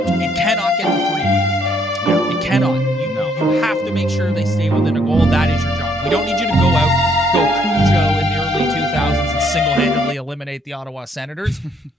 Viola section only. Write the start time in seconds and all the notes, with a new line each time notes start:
0.84 F3 D4
2.08 F3 D4
3.41 D#3 D#4
4.73 D#3 D#4
6.08 D4 G#4
7.36 D4 G#4
8.58 B3 G4
9.80 B3 G4